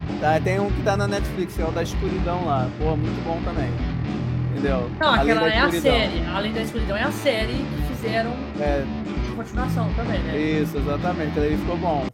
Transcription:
0.04 D2 D3 A3, crash
0.09 snare
0.17 E1 E2
0.21 B2
0.30 E1 E2 B2
0.56 snare, crash
0.69 B1 B2 F#3, kick
0.79 E1 E2 B2
1.07 snare, crash
1.19 D2 D3 A3, kick
1.57 kick, snare, crash
1.65 E1 E2 B2
1.90 E1 E2 B2 E3, kick
2.07 snare, crash
2.16 G1 G2 D3 G3, kick
2.42 E1 E2 B2
2.56 snare, crash
2.80 E1 E2 B2, kick
2.91 E1 E2 B2
3.03 B1 B2 F#3 B3, crash
3.07 snare
3.42 D2 D3 A3, kick
3.54 E1 E2 B2, kick, snare, crash
3.78 E2 E3 B3, kick
3.90 E1 E2 B2
4.03 D2 D3 A3
4.07 snare, crash
4.15 E1 E2 B2
4.27 E1 E2 B2
4.56 snare, crash
4.64 B1 B2 F#3, kick
4.74 E1 E2 B2
5.05 snare, crash
5.13 D2 D3 A3, kick
5.54 kick, snare, crash
5.65 D2 D3 A3
5.88 D2 D3 A3 D4, kick
6.02 snare, crash
6.14 E2 E3 B3 E4, kick
6.39 D2 D3 A3
6.53 snare, crash
6.78 D2 D3 A3, kick
6.89 D2 D3 A3
7.00 A2 A3 E4 A4, snare, crash
7.40 B2 B3 F#4, kick
7.53 D2 D3 A3, kick, snare, crash
7.76 D3 D4 A4, kick
7.90 D2 D3 A3
8.02 B2 B3 F#4, snare, crash
8.16 D2 D3 A3
8.28 D2 D3 A3
8.54 snare, crash
8.66 A2 A3 E4, kick
8.79 D2 D3 A3
9.05 snare, crash
9.16 B2 B3 F#4, kick
9.55 kick, snare, crash
9.64 A1 A2 E3
9.87 A2 E3 A3
9.91 A1, kick
10.04 snare, crash
10.14 C2 C3 G3 C4, kick
10.40 A1 A2 E3
10.53 snare, crash
10.76 A1 A2 E3, kick
10.89 A1 A2 E3
10.99 E3 B3 E4, snare, crash
11.03 E2
11.36 G2 G3 D4, kick
11.49 C2 C3 G3, kick, crash
11.53 snare
11.62 E2 E3 B3 E4, kick
11.86 A1 A2 E3
11.99 C2 C3 G3 C4, crash
12.03 snare

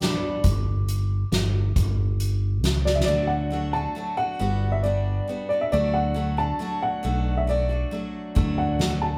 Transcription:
0.00 G3 B3 D4 A4, snare, closed hi-hat
0.44 G1, kick, closed hi-hat
0.89 closed hi-hat
1.32 G1, snare, closed hi-hat
1.76 G1, kick, closed hi-hat
2.20 closed hi-hat
2.63 C#2, snare, closed hi-hat
2.85 D5, snare
2.95 E5
3.00 snare
3.05 D2 D3 F#3 A3 D4 F#4 D5
3.27 F#5
3.50 F#3 A3 D4 F#4
3.73 A3 D4 F#4 A5
3.95 F#3 A3 D4 F#4
4.17 A3 D4 F#4 F#5
4.39 G1 G3 B3 D4 F#4
4.72 E5
4.83 G3 B3 D4 F#4 D5
5.28 G3 B3 D4 F#4
5.49 D4 F#4 D5
5.53 B3
5.61 E5
5.72 D2 D3 F#3 A3 D4 F#4 D5
5.94 F#5
6.14 F#3 A3 D4 F#4
6.37 A3 D4 F#4 A5
6.59 F#3 A3 D4 F#4
6.82 F#5
7.03 B1 B2 F#3 A3 D4 F#4
7.37 E5
7.47 F#3 A3 D4 F#4 D5
7.69 A3 D4 F#4
7.91 F#3 A3 D4 F#4
8.35 D2 D3 F#3 A3 D4 F#4, kick, ride
8.58 F#5
8.79 F#3 A3 D4 F#4, snare, ride
9.02 A5

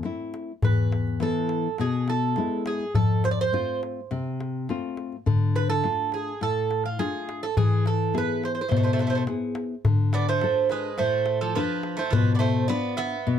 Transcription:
0.03 A3 C4 E4, darbuka tek
0.34 darbuka tek
0.62 E2 B4, darbuka dum
0.92 darbuka tek
1.07 darbuka tek
1.20 E3 B3 E4 A4, darbuka tek
1.49 darbuka tek
1.78 B2 G#4, darbuka tek
2.08 A4, darbuka tek
2.36 G#3 B3 E4, darbuka tek
2.66 G#4, darbuka tek
2.80 darbuka tek
2.95 F2 A4, darbuka dum
3.24 C5, darbuka tek
3.31 D5
3.39 C5, darbuka tek
3.53 A3 C4 F4, darbuka tek
3.83 darbuka tek
4.11 C3, darbuka tek
4.41 darbuka tek
4.69 A3 C4 F4, darbuka tek
4.97 darbuka tek
5.12 darbuka tek
5.26 D3, darbuka dum
5.56 B4, darbuka tek
5.70 A4
5.84 A3 D4 F4, darbuka tek
6.12 G#4, darbuka tek
6.41 A2 A4, darbuka tek
6.71 darbuka tek
6.86 F4
6.99 A3 D4 F4 G#4, darbuka tek
7.29 darbuka tek
7.43 A4, darbuka tek
7.57 E3 G#4, darbuka dum
7.86 A4, darbuka tek
8.14 B3 E4 G#4, darbuka tek
8.18 B4
8.29 darbuka tek
8.44 C5, darbuka tek
8.55 C5
8.61 C5
8.68 B2 A3 C5, darbuka tek, darbuka dum
8.76 A3 C5
8.83 A3 C5, darbuka tek
8.93 A3 C5
8.99 A3 C5, darbuka tek
9.07 A3 C5
9.15 A3 C5
9.27 B3 E4 G#4, darbuka tek
9.55 darbuka tek
9.85 D3, darbuka dum
10.13 B3 D5, darbuka tek
10.28 A3 C5, darbuka tek
10.41 D4 F4 A4, darbuka tek
10.70 G#3 B4, darbuka tek
10.98 A2 A3 C5, darbuka tek
11.26 darbuka tek
11.41 F3 A4
11.55 F3 D4 F4 A4 B4, darbuka tek
11.83 darbuka tek
11.97 A3 C5, darbuka tek
12.11 B2 F3 B4, darbuka dum
12.35 B3 D5
12.39 A3 C5, darbuka tek
12.56 darbuka tek
12.68 B3 D4 F4 D5, darbuka tek
12.97 B3 E5, darbuka tek
13.27 B2, darbuka tek

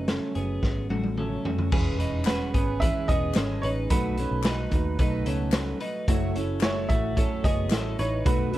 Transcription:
Already playing: F#1
0.08 C#3 F#3 A3 C#4 A4, snare, closed hi-hat
0.35 F#1 F#3 A3 B3 C#4 G#4, closed hi-hat
0.63 G#1, kick, snare
0.90 A1 A3 F#4, high tom
1.04 high tom
1.18 C#3 F#3 A3 C#4 A4, mid tom
1.45 F#3 A3 C#4 F#4, floor tom
1.59 floor tom
1.72 E1 E3 G#3 B3 C#4 G#4 B4, kick, crash
2.00 D#4 B4, closed hi-hat
2.25 G#3 B3 C#4 F#4 B4, snare, clap, closed hi-hat
2.29 G#4 B4
2.54 G#1 B3 C#4 G#4 B4, kick, closed hi-hat
2.80 E3 G#3 C#4 E4 G#4 B4 E5, kick, closed hi-hat
2.84 B4
3.08 E1 B3 G#4 D#5, kick, closed hi-hat
3.34 G#1 G#3 C#4 G#4 A4 B4, snare, clap, closed hi-hat
3.62 A1 D#4 B4 C#5, closed hi-hat
3.90 B1 B2 F#3 A3 D#4 F#4 B4, kick, closed hi-hat
4.17 A3 C#4 D#4 F#4 A4 B4, closed hi-hat
4.31 B1
4.43 A3 D#4 F#4 B4, snare, clap, closed hi-hat
4.47 D#4
4.71 D#2 A3 D#4 F#4 B4, kick, closed hi-hat
4.99 B1 B2 F#3 A3 D#4 F#4 B4, kick, closed hi-hat
5.26 C#2 C#4 A4, closed hi-hat
5.52 A3 D#4 F#4 B4, snare, clap, closed hi-hat
5.80 D#4 B4, closed hi-hat
6.08 F#1 F#3 A3 E4 F#4 C#5, kick, closed hi-hat
6.35 C#4 E4 F#4 A4 C#5, closed hi-hat
6.60 A3 E4 F#4 C#5, snare, clap, closed hi-hat
6.89 A1 A3 E4 F#4 C#5 E5, kick, closed hi-hat
7.16 F#3 A3 C#4 E4 F#4 A4 C#5, kick, closed hi-hat
7.44 F#1 B3 G#4 D#5, kick, closed hi-hat
7.70 A1 A3 C#4 E4 F#4 A4 C#5, snare, clap, closed hi-hat
7.99 A1 D#4 B4 C#5, closed hi-hat
8.24 B1 B2 F#3 A3 D#4 F#4 B4, kick, closed hi-hat
8.52 A3 D#4 F#4 A4 B4, closed hi-hat

